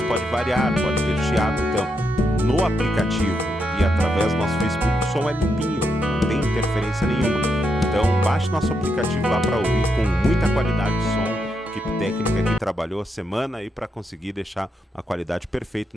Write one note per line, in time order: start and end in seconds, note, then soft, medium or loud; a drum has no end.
0.00 0.53 E2 medium
0.00 0.15 A3 soft
0.00 0.37 A3 medium
0.00 0.16 C#4 soft
0.00 0.36 E4 medium
0.00 0.16 F#4 soft
0.16 muted steel-string acoustic guitar stroke soft
0.16 high bongo medium
0.16 high conga soft
0.16 maracas medium
0.37 0.75 C#4 medium
0.37 0.76 A4 medium
0.37 high bongo soft
0.37 high conga soft
0.37 maracas soft
0.56 1.52 D2 medium
0.56 0.76 E3 medium
0.56 0.76 A3 medium
0.56 0.75 C#4 medium
0.56 0.75 F#4 medium
0.56 high bongo soft
0.56 low bongo medium
0.56 high conga medium
0.56 maracas soft
0.76 0.95 A3 soft
0.76 1.14 D4 loud
0.76 1.17 D4 medium
0.76 0.96 F#4 soft
0.76 high conga medium
0.76 maracas medium
0.96 1.36 D3 medium
0.96 1.36 A3 medium
0.96 1.37 D4 medium
0.96 1.37 F#4 medium
0.96 high bongo medium
0.96 high conga soft
0.96 maracas medium
1.17 1.94 C#4 medium
1.17 1.57 F#4 medium
1.17 high bongo soft
1.17 high conga soft
1.17 maracas soft
1.37 1.57 D3 medium
1.37 1.57 A3 medium
1.37 1.56 D4 medium
1.37 1.56 F#4 medium
1.37 high bongo medium
1.37 high conga medium
1.37 maracas soft
1.57 1.95 D2 medium
1.57 1.77 A3 soft
1.57 1.77 D4 soft
1.57 1.77 F#4 soft
1.57 1.97 F#4 medium
1.57 high bongo soft
1.57 maracas medium
1.77 muted steel-string acoustic guitar stroke medium
1.77 high bongo medium
1.77 high conga soft
1.77 maracas medium
1.98 2.17 B1 medium
1.98 2.37 F#4 medium
1.98 high bongo soft
1.98 high conga soft
1.98 maracas soft
2.17 3.13 A1 medium
2.17 2.37 D3 medium
2.17 2.38 A3 medium
2.17 2.38 D4 medium
2.17 2.37 F#4 medium
2.17 high bongo soft
2.17 low bongo medium
2.17 high conga medium
2.17 maracas soft
2.38 2.57 A3 soft
2.38 2.58 D4 soft
2.38 2.58 F#4 soft
2.38 2.59 A4 medium
2.38 maracas medium
2.58 2.97 E3 medium
2.58 2.98 A3 medium
2.58 2.78 A3 medium
2.58 2.98 C#4 medium
2.58 2.99 E4 medium
2.58 high bongo medium
2.58 high conga soft
2.58 maracas medium
2.78 3.22 B3 medium
2.78 3.18 C#4 medium
2.78 high bongo soft
2.78 high conga soft
2.78 maracas soft
2.98 3.18 E3 medium
2.98 3.18 A3 medium
2.98 3.18 C#4 medium
2.98 3.17 E4 medium
2.98 high bongo medium
2.98 high conga loud
2.98 maracas soft
3.18 3.76 E2 medium
3.18 3.38 A3 soft
3.18 3.60 A3 medium
3.18 3.38 C#4 soft
3.18 3.38 E4 soft
3.18 3.59 E4 medium
3.18 high bongo soft
3.18 high conga soft
3.18 maracas medium
3.39 muted steel-string acoustic guitar stroke medium
3.39 high bongo medium
3.39 high conga soft
3.39 maracas medium
3.60 4.03 C#4 loud
3.60 3.99 A4 medium
3.60 high bongo soft
3.60 high conga soft
3.60 maracas soft
3.79 4.74 E2 medium
3.79 3.99 E3 medium
3.79 3.99 A3 medium
3.79 3.99 C#4 medium
3.79 3.98 E4 medium
3.79 high bongo soft
3.79 low bongo medium
3.79 high conga medium
3.79 maracas soft
3.99 4.20 A3 soft
3.99 4.39 B3 medium
3.99 4.19 C#4 soft
3.99 4.41 D4 loud
3.99 4.19 E4 soft
3.99 high conga medium
3.99 maracas medium
4.19 4.58 B2 medium
4.19 4.59 E3 medium
4.19 4.59 G#3 medium
4.19 4.60 B3 medium
4.19 4.60 E4 medium
4.19 high bongo medium
4.19 high conga soft
4.19 maracas medium
4.40 5.18 C#4 medium
4.40 4.80 E4 medium
4.40 high bongo soft
4.40 high conga soft
4.40 maracas soft
4.60 4.79 B2 medium
4.60 4.80 E3 medium
4.60 4.80 G#3 medium
4.60 4.79 B3 medium
4.60 4.79 E4 medium
4.60 high bongo medium
4.60 high conga medium
4.60 maracas soft
4.80 5.37 B1 medium
4.80 5.00 G#3 soft
4.80 5.00 B3 soft
4.80 5.20 B3 medium
4.80 5.00 E4 soft
4.80 high bongo soft
4.80 maracas medium
5.00 muted steel-string acoustic guitar stroke soft
5.00 high bongo medium
5.00 high conga soft
5.00 maracas medium
5.21 5.60 E4 medium
5.21 high bongo soft
5.21 high conga soft
5.21 maracas soft
5.40 6.36 D2 medium
5.40 5.60 B2 medium
5.40 5.60 E3 medium
5.40 5.60 G#3 medium
5.40 5.60 B3 medium
5.40 5.59 E4 medium
5.40 high bongo soft
5.40 low bongo medium
5.40 high conga medium
5.40 maracas soft
5.60 5.81 G#3 soft
5.60 5.80 B3 soft
5.60 5.80 E4 soft
5.60 5.81 A4 medium
5.60 maracas medium
5.81 6.20 D3 medium
5.81 6.20 F#3 medium
5.81 6.21 A3 medium
5.81 6.01 A3 medium
5.81 6.21 E4 medium
5.81 6.21 F#4 medium
5.81 high bongo medium
5.81 high conga soft
5.81 maracas medium
6.02 6.44 B3 medium
6.02 6.41 D4 medium
6.02 high bongo soft
6.02 high conga soft
6.02 maracas soft
6.22 6.41 D3 medium
6.22 6.41 F#3 medium
6.22 6.41 A3 medium
6.22 6.41 E4 medium
6.22 6.40 F#4 medium
6.22 high bongo medium
6.22 high conga medium
6.22 maracas soft
6.41 6.98 A1 medium
6.41 6.84 A3 medium
6.41 6.61 A3 soft
6.41 6.81 E4 medium
6.41 6.61 E4 soft
6.41 6.61 F#4 soft
6.41 high bongo soft
6.41 high conga soft
6.41 maracas medium
6.62 muted steel-string acoustic guitar stroke medium
6.62 high bongo medium
6.62 high conga soft
6.62 maracas medium
6.81 7.23 C#4 medium
6.81 7.21 A4 medium
6.81 high bongo soft
6.81 high conga soft
6.81 maracas soft
7.01 7.97 D2 medium
7.01 7.21 D3 medium
7.01 7.21 F#3 medium
7.01 7.21 A3 medium
7.01 7.21 E4 medium
7.01 7.20 F#4 medium
7.01 high bongo soft
7.01 low bongo medium
7.01 high conga medium
7.01 maracas soft
7.21 7.41 A3 soft
7.21 7.62 D4 medium
7.21 7.60 D4 medium
7.21 7.42 E4 soft
7.21 7.41 F#4 soft
7.21 high conga medium
7.21 maracas medium
7.41 7.80 D3 medium
7.41 7.81 A3 medium
7.41 7.82 B3 medium
7.41 7.82 F#4 medium
7.41 high bongo medium
7.41 high conga soft
7.41 maracas medium
7.62 8.40 C#4 medium
7.62 8.02 F#4 medium
7.62 high bongo soft
7.62 high conga soft
7.62 maracas soft
7.82 8.02 D3 medium
7.82 8.02 A3 medium
7.82 8.01 B3 medium
7.82 8.00 F#4 medium
7.82 high bongo medium
7.82 high conga loud
7.82 maracas soft
8.02 8.59 F#2 medium
8.02 8.21 A3 soft
8.02 8.21 B3 soft
8.02 8.42 B3 medium
8.02 8.22 F#4 soft
8.02 high bongo soft
8.02 maracas medium
8.22 muted steel-string acoustic guitar stroke medium
8.22 high bongo medium
8.22 high conga soft
8.22 maracas medium
8.43 8.82 F#4 medium
8.43 high bongo soft
8.43 high conga soft
8.43 maracas soft
8.62 9.58 E2 medium
8.62 8.82 D3 medium
8.62 8.82 A3 medium
8.62 8.82 B3 medium
8.62 8.81 F#4 medium
8.62 high bongo soft
8.62 low bongo medium
8.62 high conga medium
8.62 maracas soft
8.82 9.02 A3 soft
8.82 9.02 B3 soft
8.82 9.02 F#4 soft
8.82 9.03 G#4 medium
8.82 high conga medium
8.82 maracas medium
9.02 9.42 B2 medium
9.02 9.42 E3 medium
9.02 9.43 G#3 medium
9.02 9.23 G#3 medium
9.02 9.43 B3 medium
9.02 9.43 F#4 medium
9.02 high bongo medium
9.02 high conga soft
9.02 maracas medium
9.23 9.63 B3 medium
9.23 9.61 B3 medium
9.23 high bongo soft
9.23 high conga soft
9.23 maracas soft
9.43 9.63 B2 medium
9.43 9.63 E3 medium
9.43 9.63 G#3 medium
9.43 9.63 B3 medium
9.43 9.61 F#4 medium
9.43 high bongo medium
9.43 high conga medium
9.43 maracas soft
9.63 10.21 B1 medium
9.63 9.82 G#3 soft
9.63 10.06 A3 medium
9.63 9.82 B3 soft
9.63 10.03 E4 medium
9.63 9.82 F#4 soft
9.63 high bongo soft
9.63 high conga soft
9.63 maracas medium
9.83 muted steel-string acoustic guitar stroke medium
9.83 high bongo medium
9.83 high conga soft
9.83 maracas medium
10.04 10.64 C#4 medium
10.04 10.43 G#4 medium
10.04 high bongo soft
10.04 high conga soft
10.04 maracas soft
10.23 11.19 A1 medium
10.23 10.43 B2 medium
10.23 10.43 E3 medium
10.23 10.43 G#3 medium
10.23 10.42 B3 medium
10.23 10.42 F#4 medium
10.23 high bongo soft
10.23 low bongo medium
10.23 high conga medium
10.23 maracas soft
10.43 10.64 G#3 soft
10.43 10.63 B3 soft
10.43 10.84 C#4 medium
10.43 10.63 F#4 soft
10.43 high conga medium
10.43 maracas medium
10.64 11.03 E3 medium
10.64 11.03 A3 medium
10.64 10.83 B3 medium
10.64 11.04 C#4 medium
10.64 11.04 E4 medium
10.85 12.02 A3 medium
10.85 11.24 E4 medium
11.04 11.24 E3 medium
11.04 11.24 A3 medium
11.04 11.24 C#4 medium
11.04 11.24 E4 medium
11.25 11.43 A3 soft
11.25 11.44 C#4 soft
11.25 11.64 C#4 medium
11.25 11.44 E4 soft
11.44 muted steel-string acoustic guitar stroke medium
11.66 12.05 E4 medium
11.85 12.04 E3 medium
11.85 12.05 A3 medium
11.85 12.05 C#4 medium
11.85 12.04 E4 medium
12.05 12.24 A3 soft
12.05 12.25 C#4 soft
12.05 12.25 E4 soft
12.05 12.25 A4 medium
12.25 12.58 A1 medium
12.25 12.58 E3 medium
12.25 12.58 A3 medium
12.25 12.45 A3 medium
12.25 12.58 C#4 medium
12.25 12.58 F#4 medium
12.25 high bongo medium
12.25 high conga soft
12.25 maracas medium
12.45 12.58 B3 medium
12.45 12.58 C#4 medium
12.45 high bongo soft
12.45 high conga soft
12.45 maracas soft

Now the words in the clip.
pode variar, pode ter chiado, então no aplicativo e através do nosso Facebook, o som é limpinho, não tem interferência nenhuma. Então, baixe nosso aplicativo lá para ouvir com muita qualidade de som, equipe técnica que trabalhou a semana aí para conseguir deixar a qualidade perfeita.